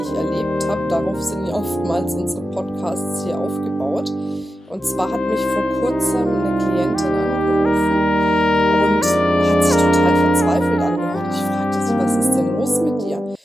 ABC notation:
X:1
M:3/4
L:1/16
Q:1/4=82
K:Cm
V:1 name="Cornet"
c6 B2 A3 z | G8- G2 z2 | c6 E2 F4 | G4 B8 |
d4 B4 A B A F | G8- G2 z2 |]
V:2 name="French horn section"
C2 C2 E2 E2 D4 | D8- D2 z2 | E12- | E12 |
D12 | C8 =B,2 z2 |]
V:3 name="Euphonium" clef=bass
G,4 G,4 F,4 | =B,8- B,2 z2 | G,12- | G,12 |
A,8- A,2 z2 | G,4 B,2 C2 =B,2 G,2 |]
V:4 name="Trombone" clef=bass
E,4 C,2 z2 D,4 | D,8- D,2 z2 | C,12 | G,12 |
F,12- | F,2 z2 E,4 D,2 z2 |]
V:5 name="Tuba" clef=bass
E,,8 F,,4 | G,,8- G,,2 z2 | C,,12 | E,,12 |
F,,8- F,,2 z2 | G,,8- G,,2 z2 |]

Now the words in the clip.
ich erlebt habe. Darauf sind ja oftmals unsere Podcasts hier aufgebaut. Und zwar hat mich vor kurzem eine Klientin angerufen und hat sich total verzweifelt angehört. Ich fragte sie, was ist denn los mit dir?